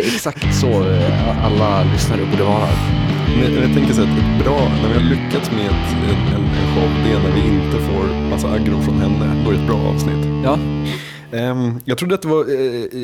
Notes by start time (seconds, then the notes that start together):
0.42 G1 G2 D3 G3, kick, closed hi-hat
0.62 G2 D3, closed hi-hat
0.80 G2 D3 B3, snare, closed hi-hat
0.99 G2 D3 G3 G4, closed hi-hat
1.18 D2 G2 D3 D4, kick, closed hi-hat
1.36 G1 G2 D3 B3, kick, closed hi-hat
1.56 G2 D3 G3, snare, closed hi-hat
1.73 G2 D3 B3, closed hi-hat
1.93 E1 G2 D3, kick, closed hi-hat
2.12 G2 D3, closed hi-hat
2.31 G2 D3 G3 B3, snare, closed hi-hat
2.50 G2 D3 G4, closed hi-hat
2.68 G1 G2 D3 G3 D4, kick, closed hi-hat
2.88 A1 G2 D3 B3, kick, closed hi-hat
3.07 G2 D3 G3, snare, closed hi-hat
3.26 D2 D3 A3 D4, kick, closed hi-hat
3.46 D2 D3 A3 D4, closed hi-hat
3.64 D3 A3, closed hi-hat
3.83 D3 A3, snare, closed hi-hat
4.01 D3 A3 D4 F#4, closed hi-hat
4.19 A1 D3 A3 D4, kick, closed hi-hat
4.39 D2 D3 A3, kick, closed hi-hat
4.57 D3 A3 D4, snare, closed hi-hat
4.76 D3 A3, closed hi-hat
4.94 E2 B2 E3, kick, closed hi-hat
5.13 E2 B2, closed hi-hat
5.31 E2 B2 E3 G3, snare, closed hi-hat
5.51 E2 B2 G4, closed hi-hat
5.70 E2 B2 E3 B3, kick, closed hi-hat, high tom
5.90 E2 B2 G3, closed hi-hat
6.09 B1 E2 B2 E3, closed hi-hat, mid tom
6.27 C#2 E2 B2 G3, closed hi-hat, floor tom
6.46 D2 D3 A3 D4, kick, crash
6.50 F#4
7.22 snare
7.31 snare
7.40 kick